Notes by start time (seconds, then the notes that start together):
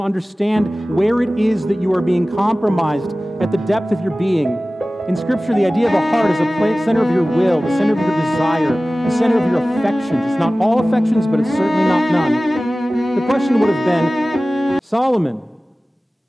0.56 E2
0.92 G#3
1.27 B3
1.63 G#3
1.97 B3
2.32 G#3
2.68 D#3
3.03 G#3
3.40 A2
3.74 E4
4.10 G#4
4.45 E4 E5
4.80 G#4 C#5
4.99 E5
5.16 E3
5.34 E5
5.52 C#4 F#5
5.69 G#5
5.85 D#4 G#5
6.22 E3
6.58 E3
6.92 E3 B3
7.26 E3 B3
7.63 E3 C#4
7.98 E3 D#4
8.33 E3
8.69 E3 B3
9.04 A3
9.40 E4
9.74 A3 C#4
10.10 C#4 E4
10.44 A3
10.79 E3
11.15 A3
11.51 C#4 D#4
11.86 B3
12.20 F#4
12.55 B3
12.90 F#4
12.94 B3
13.27 B3 C#4
13.62 D#4 F#4
13.99 B3
14.33 C#4 F#4
14.69 F#3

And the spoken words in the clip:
understand where it is that you are being compromised at the depth of your being? In Scripture, the idea of a heart is the center of your will, the center of your desire, the center of your affections. It's not all affections, but it's certainly not none. The question would have been Solomon,